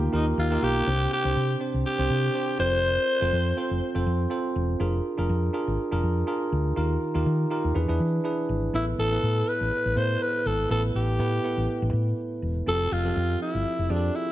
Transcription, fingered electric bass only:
0.13 0.31 D#2 medium
0.38 0.56 D#2 loud
0.62 0.81 B1 medium
0.87 1.05 C2 loud
1.25 1.33 C2 medium
1.36 1.54 C3 loud
1.74 1.82 C2 medium
1.99 2.07 C2 medium
2.10 2.28 C3 medium
2.59 2.96 F1 medium
3.22 3.30 F1 loud
3.33 3.51 F2 loud
3.71 3.79 F1 medium
3.95 4.04 F1 medium
4.06 4.25 F2 loud
4.56 4.74 E1 medium
4.80 4.98 F1 loud
5.18 5.27 F1 medium
5.29 5.48 F2 loud
5.67 5.76 G#1 medium
5.92 6.00 F1 loud
6.03 6.22 F2 medium
6.52 6.71 D2 loud
6.77 6.95 D#2 loud
7.15 7.23 D#2 loud
7.26 7.45 D#3 loud
7.64 7.73 D#2 medium
7.75 7.85 E2 loud
7.89 7.97 E2 loud
8.00 8.18 E3 loud
8.49 8.68 G#1 medium
8.74 8.92 A1 loud
8.98 9.17 A1 medium
9.23 9.41 A2 medium
9.61 9.69 A1 medium
9.85 9.94 A1 loud
9.96 10.15 A2 medium
10.46 10.64 G#1 medium
10.70 10.89 A1 loud
10.95 11.19 A1 medium
11.19 11.38 A2 medium
11.57 11.66 A1 medium
11.82 11.90 A1 medium
11.93 12.12 A2 medium
12.42 12.61 E1 medium
12.67 12.85 F1 loud
12.92 13.10 F1 medium
13.16 13.35 F2 loud
13.54 13.63 G1 medium
13.79 13.87 F1 loud
13.90 14.08 F2 medium

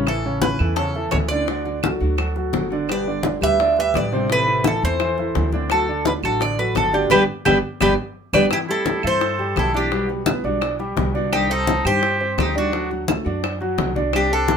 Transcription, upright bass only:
0.00 0.54 A1 medium
0.60 1.09 E2 medium
1.13 1.95 D2 medium
2.01 2.50 D2 medium
2.54 3.36 G1 medium
3.42 3.91 D2 medium
3.95 4.77 A1 medium
4.83 5.32 E2 medium
5.36 6.18 D2 medium
6.23 6.72 A1 medium
6.76 7.09 G1 medium
7.11 7.24 G1 medium
7.47 7.60 G1 medium
7.81 7.94 G1 medium
8.33 8.47 G1 medium
9.04 9.53 G2 medium
9.57 10.39 B1 medium
10.44 10.93 B1 medium
10.97 11.79 C2 medium
11.85 12.34 G2 medium
12.38 13.20 D2 medium
13.26 13.75 F#2 medium
13.78 14.57 C2 medium

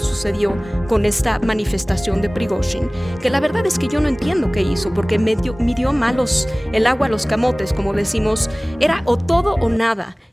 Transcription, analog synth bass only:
0.03 0.13 F1 loud
0.26 0.36 F1 loud
0.49 0.59 F1 loud
0.73 0.83 F2 loud
0.96 1.06 F1 loud
1.19 1.29 F1 loud
1.31 1.41 F1 loud
1.42 1.52 F1 loud
1.66 1.76 F1 medium
1.89 1.99 F2 loud
2.12 2.22 F2 loud
2.24 2.34 F2 loud
2.35 2.45 F2 loud
2.59 2.69 F2 loud
2.94 3.04 F2 loud
3.05 3.15 F2 loud
3.29 3.39 F2 loud
3.52 3.62 F2 medium
3.75 3.85 F2 loud
3.98 4.08 F2 loud
4.21 4.32 F2 loud
4.45 4.55 F2 loud
4.56 4.66 F2 loud
4.68 4.78 F2 loud
4.91 5.01 F2 loud
5.03 5.13 F2 medium
5.14 5.25 F2 loud
5.38 5.48 F3 loud
5.61 5.71 D#2 loud
5.84 5.94 D#2 loud
5.96 6.06 D#2 loud
6.08 6.18 D#2 loud
6.31 6.41 D#2 medium
6.66 6.76 D#2 loud
6.77 6.87 D#2 loud
7.01 7.11 D#2 loud
7.24 7.34 D#2 loud
7.47 7.57 D#2 loud
7.70 7.80 D#2 loud
7.94 8.04 D#2 loud
8.17 8.27 D#2 loud
8.28 8.38 D#2 medium
8.40 8.50 D#2 loud
8.63 8.73 D#2 loud
8.75 8.85 D#2 loud
8.87 8.97 D#2 loud
9.10 9.40 F2 loud
9.56 9.66 F2 medium
9.68 9.77 F2 loud

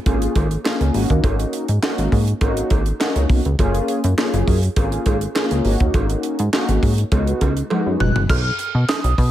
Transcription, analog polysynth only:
0.06 0.47 A#3 medium
0.06 0.47 C#4 medium
0.06 0.47 F4 medium
0.06 0.47 G#4 medium
0.65 0.93 A#3 medium
0.65 0.93 C#4 medium
0.65 0.94 F4 medium
0.65 0.95 G#4 medium
0.94 1.65 A#3 medium
0.94 1.66 C#4 medium
0.94 1.66 D#4 medium
0.94 1.66 F#4 loud
1.82 2.23 A#3 medium
1.82 2.23 C#4 medium
1.82 2.23 D#4 medium
1.82 2.23 F#4 medium
2.41 2.82 A#3 medium
2.41 2.82 C#4 medium
2.41 2.82 D#4 medium
2.41 2.82 F#4 loud
2.99 3.41 A#3 medium
2.99 3.41 C#4 medium
2.99 3.41 D#4 medium
2.99 3.41 F#4 loud
3.59 4.00 A#3 medium
3.59 4.00 C#4 loud
3.59 4.00 F4 medium
3.59 4.00 G#4 loud
4.17 4.58 A#3 medium
4.17 4.58 C#4 medium
4.17 4.58 F4 medium
4.17 4.59 G#4 medium
4.76 5.17 A#3 medium
4.76 5.17 C#4 medium
4.76 5.17 F4 medium
4.76 5.18 G#4 medium
5.35 5.63 A#3 medium
5.35 5.63 C#4 medium
5.35 5.65 F4 medium
5.35 5.65 G#4 medium
5.64 6.36 A#3 medium
5.64 6.36 C#4 medium
5.64 6.36 D#4 medium
5.64 6.36 F#4 loud
6.53 6.94 A#3 medium
6.53 6.94 C#4 medium
6.53 6.94 D#4 medium
6.53 6.94 F#4 loud
7.11 7.52 G#3 medium
7.11 7.52 B3 medium
7.11 7.53 D#4 medium
7.11 7.53 F#4 medium
7.71 8.11 G#3 medium
7.71 8.11 B3 medium
7.71 8.12 D#4 medium
7.71 8.12 F#4 medium

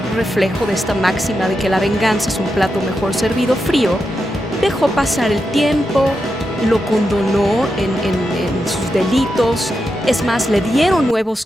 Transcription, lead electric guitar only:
0.91 1.41 E5 loud
1.42 1.76 D5 loud
1.77 1.93 B4 medium
1.95 2.11 D5 medium
2.12 2.78 E5 loud
5.03 5.53 E5 loud
5.56 5.89 E5 loud
5.90 6.06 B4 loud
6.05 6.24 D5 loud
6.24 6.91 E5 loud
7.12 7.27 B4 medium
7.12 7.27 G#5 loud
7.28 7.44 B4 loud
7.28 7.45 G#5 medium
7.44 7.61 D5 medium
7.44 7.61 F#5 medium
7.62 7.78 D5 medium
7.62 7.81 F#5 medium
7.80 7.95 G#4 medium
7.80 7.96 E5 loud
7.96 8.12 G#4 medium
7.96 8.13 E5 medium
8.14 8.31 E5 loud
9.01 9.17 C#6 loud
9.18 9.35 B5 loud
9.36 9.52 A#5 medium
9.52 9.69 A5 loud
9.69 9.86 G#5 loud
9.89 10.04 F#5 medium
10.05 10.20 E5 medium
10.21 11.11 E5 loud

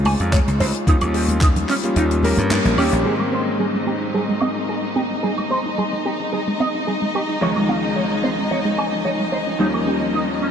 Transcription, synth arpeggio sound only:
3.05 3.16 G3 medium
3.20 3.26 G#3 medium
3.32 3.40 C4 medium
3.47 3.53 D#4 medium
3.60 3.71 G3 medium
3.75 3.81 G#3 medium
3.87 3.98 C4 medium
4.01 4.11 D#4 medium
4.15 4.25 G3 medium
4.29 4.35 G#3 medium
4.42 4.49 C4 loud
4.56 4.63 D#4 medium
4.69 4.80 G3 medium
4.84 4.90 G#3 medium
4.96 5.07 C4 medium
5.11 5.20 D#4 medium
5.24 5.35 G3 medium
5.39 5.45 G#3 medium
5.51 5.58 C4 medium
5.66 5.72 D#4 medium
5.78 5.89 G3 medium
5.93 5.99 G#3 medium
6.06 6.16 C4 medium
6.20 6.30 D#4 medium
6.33 6.44 G3 medium
6.48 6.54 G#3 medium
6.60 6.67 C4 medium
6.75 6.81 D#4 medium
6.88 6.98 G3 medium
7.02 7.08 G#3 medium
7.15 7.25 C4 loud
7.30 7.39 D#4 medium
7.42 7.53 F3 medium
7.56 7.63 G#3 medium
7.69 7.76 C4 medium
7.83 7.90 C#4 medium
7.96 8.07 F3 medium
8.11 8.17 G#3 medium
8.24 8.35 C4 medium
8.38 8.48 C#4 medium
8.51 8.62 F3 loud
8.65 8.72 G#3 medium
8.78 8.85 C4 loud
8.92 8.99 C#4 medium
9.06 9.16 F3 medium
9.20 9.26 G#3 medium
9.33 9.43 C4 medium
9.47 9.57 C#4 medium
9.60 9.71 G3 medium
9.74 9.81 A#3 medium
9.87 9.94 C#4 loud
10.01 10.08 D#4 medium
10.14 10.25 G3 medium
10.29 10.35 A#3 medium
10.41 10.51 C#4 medium

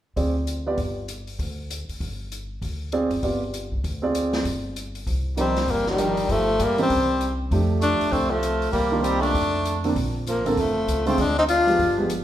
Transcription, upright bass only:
0.17 0.75 D2 medium
0.77 1.36 G1 medium
1.39 1.85 D2 medium
1.89 muted upright bass stroke soft
2.00 2.59 G1 medium
2.62 3.08 D2 medium
3.10 3.22 F#1 medium
3.22 3.69 G1 medium
3.72 3.83 C2 soft
3.84 4.42 D2 medium
4.45 5.03 G1 medium
5.07 5.65 C2 medium
5.68 6.26 G1 medium
6.29 6.57 G1 medium
6.60 6.88 G2 medium
6.90 7.48 C2 medium
7.51 7.97 F2 medium
8.00 muted upright bass stroke soft
8.12 8.70 C2 medium
8.73 9.31 C2 medium
9.35 9.93 F2 medium
9.96 10.42 A#1 medium
10.45 10.56 A1 medium
10.57 10.86 F1 medium
10.87 11.16 C#2 medium
11.18 11.76 D2 medium
11.79 12.23 G1 medium

